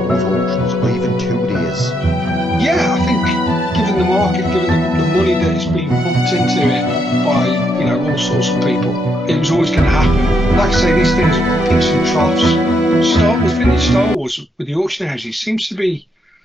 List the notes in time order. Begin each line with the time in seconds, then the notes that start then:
Already playing: C#3 F#3 F#4 B4 B5
0.10 B2 C#5 E5 E6
0.34 B2
0.58 B2 B4
0.82 B2
1.06 B2
1.31 B2
1.54 B2 E5 F#6
1.79 B2
2.03 E2 F#3 B3 E4 B4 G5
2.27 E2 G6
2.51 E2
2.75 E2
3.00 E2 B5
3.23 E2 F#6
3.48 E2 A5
3.72 E2
3.86 G5
3.96 E2 F#5
4.21 E2
4.45 E2 E5
4.69 E2 A5 A6
4.94 E2 E5
5.18 E2
5.42 E2
5.66 E2
5.90 B2 F#3 B3 D4 D5 F#5
6.15 B2
6.39 B2
6.63 B2
6.87 B2 E5
7.11 B2
7.35 B2 D5
7.60 B2
7.73 C#5
7.84 B2 B4
8.08 B2 A6
8.33 B2
8.56 B2
8.81 B2
9.05 B2
9.29 B2 E4
9.53 B2
9.77 E2 G3 B3 E4 G4 B4 F#5, taiko, impact
10.01 E2 B3 E4
10.26 E2 B3 E4
10.50 E2 B3 E4
10.74 E2 B3 E4 B4 F#6
10.98 E2 B3 E4
11.22 E2 B3 E4 A4
11.46 E2 B3 E4
11.60 G4
11.70 E2 B3 E4 F#4
11.94 E2 B3 E4
12.19 E2 B3 E4 C#5 C#6
12.43 E2 B3 E4
12.67 E2 B3 E4
12.91 E2 B3 E4
13.15 E2 B3 E4
13.40 E2 B3 E4
13.64 B2 F#3 B3 C#4 D4 F#4 B4 F#5, taiko
13.88 B2 C#4 F#4